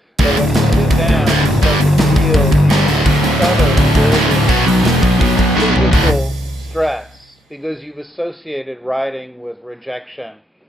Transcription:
0.19 0.34 D1 medium
0.19 0.36 D2 medium
0.19 0.36 A2 medium
0.19 0.37 D3 medium
0.19 kick loud
0.19 open hi-hat medium
0.37 0.52 D1 medium
0.37 0.53 D2 medium
0.37 0.53 A2 medium
0.37 open hi-hat medium
0.55 0.69 D1 loud
0.55 0.71 D2 loud
0.55 0.71 A2 medium
0.55 snare loud
0.55 open hi-hat medium
0.73 0.87 D1 medium
0.73 0.89 D2 medium
0.73 0.90 A2 medium
0.73 kick medium
0.73 open hi-hat medium
0.91 1.05 D1 loud
0.91 1.07 D2 medium
0.91 1.08 A2 medium
0.91 kick loud
0.91 open hi-hat medium
1.08 1.23 D2 medium
1.08 1.25 D2 medium
1.08 1.25 A2 medium
1.08 kick medium
1.08 open hi-hat medium
1.26 1.40 D1 medium
1.26 1.43 D2 medium
1.26 1.43 A2 medium
1.26 1.44 D3 loud
1.26 snare medium
1.26 open hi-hat medium
1.43 1.58 F#1 medium
1.43 1.61 D2 medium
1.43 1.61 A2 medium
1.43 open hi-hat medium
1.62 1.77 G1 medium
1.62 1.79 G2 medium
1.62 1.79 D3 medium
1.62 1.80 G3 medium
1.62 kick loud
1.62 open hi-hat medium
1.80 1.95 G1 medium
1.80 1.96 G2 medium
1.80 1.97 D3 medium
1.80 open hi-hat medium
1.98 2.13 B1 loud
1.98 2.14 G2 medium
1.98 2.14 D3 loud
1.98 snare loud
1.98 open hi-hat medium
2.16 2.30 G1 medium
2.16 2.32 G2 medium
2.16 2.32 D3 medium
2.16 kick medium
2.16 open hi-hat medium
2.34 2.48 G1 medium
2.34 2.50 G2 medium
2.34 2.51 D3 medium
2.34 kick loud
2.34 open hi-hat medium
2.51 2.67 G1 medium
2.51 2.68 G2 medium
2.51 2.68 D3 medium
2.51 kick medium
2.51 open hi-hat medium
2.70 2.84 G1 medium
2.70 2.87 G2 medium
2.70 2.87 D3 medium
2.70 2.87 G3 loud
2.70 snare loud
2.70 open hi-hat medium
2.88 3.02 D1 loud
2.88 3.05 D2 medium
2.88 3.05 A2 loud
2.88 3.05 D3 loud
2.88 open hi-hat medium
3.06 3.20 D1 medium
3.06 3.22 D2 medium
3.06 3.22 A2 medium
3.06 3.23 D3 loud
3.06 kick loud
3.06 open hi-hat medium
3.24 3.38 D1 medium
3.24 3.40 D2 medium
3.24 3.40 A2 medium
3.24 3.42 D3 loud
3.24 open hi-hat medium
3.42 3.56 D1 loud
3.42 3.58 D2 medium
3.42 3.58 A2 loud
3.42 3.59 D3 loud
3.42 snare loud
3.42 open hi-hat medium
3.59 3.74 D1 medium
3.59 3.76 D2 medium
3.59 3.76 A2 medium
3.59 3.77 D3 medium
3.59 kick loud
3.59 open hi-hat medium
3.77 3.92 D1 medium
3.77 3.93 D2 medium
3.77 3.94 A2 medium
3.77 3.93 D3 loud
3.77 kick loud
3.77 open hi-hat medium
3.94 4.11 D2 medium
3.94 4.09 D2 medium
3.94 4.11 A2 medium
3.94 4.13 D3 medium
3.94 kick medium
3.94 open hi-hat medium
4.12 4.27 D1 medium
4.12 4.30 D2 loud
4.12 4.30 A2 medium
4.12 4.30 D3 loud
4.12 snare loud
4.12 open hi-hat medium
4.31 4.46 D1 medium
4.31 4.47 D2 medium
4.31 4.47 A2 medium
4.31 4.48 D3 loud
4.31 open hi-hat medium
4.48 4.63 B1 medium
4.48 4.65 B2 medium
4.48 4.66 F#3 medium
4.48 4.66 B3 medium
4.48 kick loud
4.48 open hi-hat medium
4.66 4.81 B1 medium
4.66 4.83 B2 medium
4.66 4.83 F#3 medium
4.66 4.83 B3 medium
4.66 open hi-hat medium
4.84 4.99 E1 loud
4.84 5.01 B2 medium
4.84 5.01 F#3 loud
4.84 5.01 B3 loud
4.84 snare loud
4.84 open hi-hat medium
5.02 5.17 B1 medium
5.02 5.19 B2 medium
5.02 5.19 F#3 medium
5.02 5.19 B3 medium
5.02 kick loud
5.02 open hi-hat medium
5.20 5.36 B1 medium
5.20 5.37 B2 medium
5.20 5.37 F#3 medium
5.20 5.35 B3 loud
5.20 kick loud
5.20 open hi-hat medium
5.37 5.53 B1 medium
5.37 5.55 B2 medium
5.37 5.55 F#3 medium
5.37 5.55 B3 medium
5.37 kick medium
5.37 open hi-hat soft
5.56 5.85 B1 medium
5.56 5.74 B2 medium
5.56 5.74 F#3 medium
5.56 5.74 B3 loud
5.56 snare medium
5.73 5.91 B2 medium
5.73 5.91 F#3 medium
5.73 5.91 B3 loud
5.73 floor tom medium
5.92 6.10 D1 medium
5.92 6.07 D2 medium
5.92 6.08 A2 loud
5.92 6.08 D3 medium
5.92 6.07 A3 loud
5.92 6.07 F#4 loud
5.92 kick medium
5.92 floor tom medium
5.92 open hi-hat medium

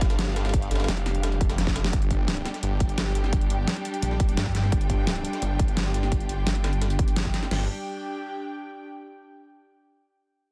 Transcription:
0.00 0.70 G1 loud
0.00 1.89 G3 medium
0.00 1.89 D4 medium
0.00 1.92 D4 medium
0.00 1.89 G4 medium
0.00 1.93 G4 medium
0.00 1.91 F5 medium
0.00 1.95 F5 medium
0.00 kick loud
0.00 snare loud
0.00 closed hi-hat medium
0.10 snare loud
0.10 closed hi-hat medium
0.10 closed hi-hat soft
0.19 snare loud
0.19 closed hi-hat medium
0.19 closed hi-hat loud
0.27 snare soft
0.36 snare loud
0.36 closed hi-hat medium
0.45 snare medium
0.45 snare soft
0.45 closed hi-hat medium
0.49 snare medium
0.49 closed hi-hat medium
0.54 kick loud
0.54 closed hi-hat loud
0.54 closed hi-hat medium
0.62 closed hi-hat soft
0.71 0.87 G1 loud
0.71 snare medium
0.71 closed hi-hat medium
0.75 snare medium
0.75 closed hi-hat medium
0.80 snare loud
0.80 closed hi-hat medium
0.84 snare loud
0.84 closed hi-hat medium
0.88 1.92 F1 loud
0.88 snare loud
0.88 closed hi-hat loud
0.97 snare soft
0.97 closed hi-hat soft
1.06 snare medium
1.06 closed hi-hat medium
1.06 open hi-hat medium
1.15 closed hi-hat soft
1.23 snare loud
1.23 closed hi-hat medium
1.23 closed hi-hat loud
1.32 closed hi-hat soft
1.41 kick loud
1.41 closed hi-hat medium
1.50 snare loud
1.50 closed hi-hat medium
1.50 closed hi-hat soft
1.58 snare medium
1.58 closed hi-hat soft
1.58 closed hi-hat loud
1.67 kick medium
1.67 snare medium
1.67 closed hi-hat medium
1.76 snare loud
1.76 closed hi-hat medium
1.84 snare medium
1.84 closed hi-hat soft
1.93 2.44 G1 loud
1.93 7.47 G3 medium
1.93 7.50 D4 medium
1.93 7.47 D4 medium
1.93 4.69 G4 medium
1.93 7.47 G5 medium
1.93 kick loud
1.93 closed hi-hat medium
2.02 closed hi-hat soft
2.07 7.51 G4 medium
2.07 kick medium
2.07 closed hi-hat medium
2.28 snare loud
2.28 closed hi-hat medium
2.37 snare soft
2.37 closed hi-hat soft
2.45 snare medium
2.45 closed hi-hat medium
2.54 snare soft
2.54 closed hi-hat soft
2.63 3.49 G1 medium
2.63 closed hi-hat medium
2.69 7.51 G5 medium
2.80 kick loud
2.80 closed hi-hat medium
2.89 closed hi-hat soft
2.98 snare loud
2.98 closed hi-hat medium
3.07 snare soft
3.15 snare soft
3.15 closed hi-hat medium
3.24 snare soft
3.33 kick loud
3.33 closed hi-hat medium
3.41 closed hi-hat soft
3.50 3.66 G1 loud
3.50 closed hi-hat medium
3.68 snare loud
3.68 closed hi-hat medium
3.76 snare soft
3.76 closed hi-hat soft
3.85 closed hi-hat medium
3.94 closed hi-hat soft
4.02 4.36 A#1 loud
4.02 closed hi-hat medium
4.11 snare soft
4.20 kick loud
4.20 closed hi-hat medium
4.29 closed hi-hat soft
4.37 4.53 G2 loud
4.37 snare loud
4.37 closed hi-hat medium
4.37 closed hi-hat loud
4.46 kick medium
4.55 4.71 G2 medium
4.55 snare medium
4.55 snare soft
4.55 closed hi-hat medium
4.63 snare soft
4.72 5.23 G1 loud
4.72 7.49 F4 medium
4.72 kick loud
4.72 closed hi-hat medium
4.81 closed hi-hat soft
4.90 kick medium
4.90 closed hi-hat medium
5.07 snare loud
5.07 closed hi-hat loud
5.07 closed hi-hat medium
5.16 snare soft
5.16 closed hi-hat soft
5.25 closed hi-hat medium
5.33 snare soft
5.33 closed hi-hat soft
5.42 6.28 G1 loud
5.42 closed hi-hat medium
5.59 kick loud
5.59 closed hi-hat medium
5.68 closed hi-hat soft
5.77 snare loud
5.77 closed hi-hat medium
5.86 snare soft
5.94 snare soft
5.94 closed hi-hat medium
6.03 snare soft
6.12 kick loud
6.12 closed hi-hat medium
6.20 closed hi-hat soft
6.29 6.45 G1 loud
6.29 closed hi-hat medium
6.47 7.32 G1 loud
6.47 snare loud
6.47 closed hi-hat medium
6.55 snare soft
6.55 closed hi-hat soft
6.64 snare loud
6.64 snare medium
6.64 closed hi-hat medium
6.73 closed hi-hat soft
6.82 snare loud
6.82 closed hi-hat medium
6.90 closed hi-hat medium
6.99 kick loud
6.99 closed hi-hat medium
7.08 closed hi-hat medium
7.08 closed hi-hat soft
7.16 snare loud
7.16 closed hi-hat medium
7.25 kick medium
7.25 snare soft
7.25 closed hi-hat medium
7.34 snare medium
7.34 snare soft
7.34 closed hi-hat medium
7.43 snare soft
7.51 7.68 G1 loud
7.51 7.67 G3 medium
7.51 8.87 D4 medium
7.51 7.68 D4 medium
7.51 7.67 G4 medium
7.51 7.67 G5 medium
7.51 snare loud
7.51 crash medium
7.57 8.87 G4 medium
7.62 8.87 G5 medium

